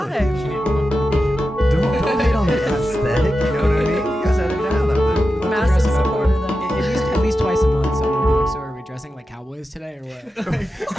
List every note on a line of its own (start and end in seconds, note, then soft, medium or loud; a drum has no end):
0.13 0.21 G#4 medium
0.19 0.48 F#1 medium
0.19 0.53 F#4 medium
0.19 davul low medium
0.45 0.59 A3 medium
0.45 0.59 C#4 soft
0.45 0.60 F#4 soft
0.45 0.60 A4 medium
0.53 0.66 A4 medium
0.53 davul high soft
0.65 1.14 C#2 medium
0.65 0.90 G#4 medium
0.65 davul high medium
0.80 davul high soft
0.90 1.05 A3 soft
0.90 1.05 C#4 soft
0.90 1.06 F#4 soft
0.90 1.10 A4 medium
0.90 1.06 A4 medium
0.90 davul high medium
1.02 davul high soft
1.10 1.40 F#1 medium
1.10 1.35 G#4 loud
1.10 davul high medium
1.10 davul low medium
1.26 davul high soft
1.37 1.52 A3 medium
1.37 1.52 C#4 medium
1.37 1.53 F#4 soft
1.37 1.46 A4 medium
1.37 1.53 A4 medium
1.37 davul high medium
1.58 1.98 C#2 medium
1.58 2.03 B4 medium
1.58 davul low medium
1.81 1.95 A3 medium
1.81 1.95 C#4 soft
1.81 1.95 F#4 soft
1.81 1.96 A4 medium
1.81 davul high medium
1.94 davul high soft
2.01 2.15 A3 medium
2.01 2.15 C#4 medium
2.01 2.16 F#4 medium
2.01 2.24 A4 medium
2.01 2.16 A4 medium
2.01 davul high medium
2.23 2.51 C#2 medium
2.23 2.49 C#5 loud
2.23 davul low medium
2.46 2.91 G#3 soft
2.46 2.62 C#4 soft
2.46 2.62 F4 soft
2.46 2.62 G#4 medium
2.46 2.70 B4 medium
2.46 davul high medium
2.68 3.16 G#1 medium
2.68 2.93 A4 medium
2.68 davul high medium
2.83 davul high soft
2.93 3.38 G#3 medium
2.93 3.08 C#4 soft
2.93 3.08 F4 soft
2.93 3.15 G#4 medium
2.93 3.08 G#4 medium
2.93 davul high medium
3.06 davul high soft
3.14 3.43 C#2 medium
3.14 3.23 B4 loud
3.14 davul high medium
3.14 davul low medium
3.22 3.33 A4 medium
3.29 3.52 B4 medium
3.29 davul high soft
3.39 3.82 G#3 medium
3.39 3.54 C#4 medium
3.39 3.54 F4 medium
3.39 3.54 G#4 medium
3.39 davul high medium
3.51 3.61 A4 medium
3.61 3.99 G#1 medium
3.61 4.05 G#4 medium
3.61 davul low medium
3.83 4.02 G#3 medium
3.83 3.97 C#4 soft
3.83 3.98 F4 soft
3.83 3.98 G#4 medium
3.83 davul high medium
3.96 davul high soft
4.03 4.29 G#3 medium
4.03 4.17 C#4 medium
4.03 4.25 F4 medium
4.03 4.18 F4 medium
4.03 4.18 G#4 medium
4.03 davul high soft
4.23 4.52 F#2 medium
4.23 4.61 F#4 loud
4.23 davul low medium
4.48 4.62 A3 medium
4.48 4.63 C#4 soft
4.48 4.63 F#4 soft
4.48 4.63 A4 medium
4.48 davul high medium
4.60 4.71 A4 medium
4.60 davul high soft
4.70 5.16 C#2 medium
4.70 4.98 G#4 medium
4.70 davul high medium
4.83 davul high soft
4.94 5.08 A3 medium
4.94 5.08 C#4 soft
4.94 5.09 F#4 soft
4.94 5.09 A4 medium
4.94 5.18 A4 loud
4.94 davul high medium
5.06 davul high soft
5.16 5.43 F#2 medium
5.16 5.41 G#4 medium
5.16 davul high medium
5.16 davul low medium
5.29 davul high soft
5.40 5.54 A3 medium
5.40 5.54 C#4 soft
5.40 5.55 F#4 soft
5.40 5.55 A4 medium
5.40 5.64 A4 medium
5.40 davul high medium
5.62 5.99 C#2 medium
5.62 5.70 B4 medium
5.62 davul low medium
5.69 5.78 C#5 medium
5.76 6.07 B4 medium
5.84 5.97 A3 soft
5.84 5.97 C#4 medium
5.84 5.98 F#4 soft
5.84 5.98 A4 medium
5.84 davul high medium
5.95 davul high soft
6.04 6.17 A3 medium
6.04 6.17 C#4 medium
6.04 6.18 F#4 medium
6.04 6.27 A4 medium
6.04 6.18 A4 medium
6.04 davul high medium
6.24 6.51 F#2 medium
6.24 6.64 C#5 loud
6.24 davul low medium
6.37 davul high soft
6.48 6.62 A3 soft
6.48 6.62 C#4 soft
6.48 6.63 F#4 soft
6.48 6.63 A4 medium
6.48 davul high medium
6.60 davul high soft
6.64 6.72 C#5 medium
6.70 7.16 C#2 medium
6.70 7.17 B4 medium
6.70 davul high medium
6.82 davul high soft
6.94 7.08 A3 soft
6.94 7.08 C#4 soft
6.94 7.08 F#4 soft
6.94 7.09 A4 medium
6.94 davul high medium
7.06 davul high soft
7.15 7.43 F#2 medium
7.15 8.03 A4 medium
7.15 davul high medium
7.15 davul low medium
7.28 davul high soft
7.39 7.53 A3 medium
7.39 7.53 C#4 medium
7.39 7.54 F#4 soft
7.39 7.54 A4 medium
7.39 davul high medium
7.51 davul high soft
7.61 7.98 C#2 medium
7.61 davul low medium
7.72 davul high soft
7.83 7.96 A3 medium
7.83 7.96 C#4 medium
7.83 7.96 F#4 medium
7.83 7.96 A4 medium
7.83 davul high medium
7.93 davul high soft
8.02 8.16 A3 medium
8.02 8.15 C#4 medium
8.02 8.16 F#4 medium
8.02 8.16 A4 medium
8.02 davul high soft
8.13 davul high soft
8.21 8.46 F#1 medium
8.21 8.45 A3 medium
8.21 8.45 C#4 medium
8.21 8.45 F#4 medium
8.21 8.45 A4 medium
8.21 davul low medium